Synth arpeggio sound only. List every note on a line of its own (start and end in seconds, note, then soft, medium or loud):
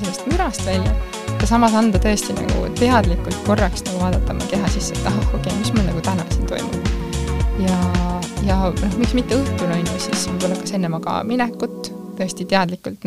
0.04 0.08 C#4 loud
0.19 0.27 F#3 medium
0.31 0.41 A3 medium
0.46 0.49 C#4 medium
0.59 0.63 F#3 medium
0.73 0.82 A3 loud
0.86 0.92 C#4 loud
1.00 1.06 F#3 medium
1.13 1.17 A3 loud
1.28 1.36 C#4 medium
1.41 1.44 F#3 medium
1.55 1.58 A3 medium
1.68 1.72 C#4 medium
1.82 1.88 F#3 medium
1.95 2.01 F#3 loud
2.09 2.15 G#3 medium
2.22 2.26 B3 loud
2.37 2.45 F#3 medium
2.49 2.59 G#3 medium
2.64 2.67 B3 medium
2.77 2.81 F#3 medium
2.91 3.00 G#3 loud
3.04 3.10 B3 loud
3.18 3.24 F#3 medium
3.31 3.35 G#3 loud
3.46 3.54 B3 medium
3.59 3.62 F#3 medium
3.73 3.77 G#3 medium
3.86 3.90 B3 medium
4.00 4.06 F#3 medium
4.13 4.20 F3 loud
4.27 4.33 G#3 medium
4.40 4.44 B3 loud
4.55 4.63 F3 medium
4.67 4.77 G#3 medium
4.82 4.85 B3 medium
4.95 4.99 F3 medium
5.09 5.18 G#3 loud
5.22 5.29 B3 loud
5.37 5.42 F3 medium
5.49 5.53 G#3 loud
5.64 5.73 B3 medium
5.76 5.80 F3 medium
5.91 5.95 G#3 medium
6.04 6.08 B3 medium
6.18 6.24 F3 medium
6.31 6.38 F3 loud
6.46 6.51 F#3 medium
6.58 6.62 A#3 loud
6.73 6.82 F3 medium
6.86 6.95 F#3 medium
7.00 7.04 A#3 medium
7.13 7.17 F3 medium
7.28 7.36 F#3 loud
7.40 7.47 A#3 loud
7.55 7.60 F3 medium
7.67 7.71 F#3 loud
7.82 7.91 A#3 medium
7.95 7.99 F3 medium
8.09 8.13 F#3 medium
8.22 8.26 A#3 medium
8.37 8.42 F3 medium
8.50 8.56 F#3 loud
8.64 8.70 A3 medium
8.77 8.81 C#4 loud
8.91 9.00 F#3 medium
9.04 9.14 A3 medium
9.19 9.22 C#4 medium
9.31 9.35 F#3 medium
9.46 9.54 A3 loud
9.59 9.65 C#4 loud
9.73 9.79 F#3 medium
9.86 9.90 A3 loud
10.00 10.09 C#4 medium
10.13 10.17 F#3 medium
10.28 10.31 A3 medium
10.40 10.44 C#4 medium
10.55 10.61 F#3 medium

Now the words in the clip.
sellest mürast välja ja samas anda tõesti nagu teadlikult korraks nagu vaadata oma keha sisse, et ahah, okei okay,, mis mul nagu täna siin toimub. ja, ja noh, miks mitte õhtul on ju siis võib-olla kas enne magamaminekut tõesti teadlikult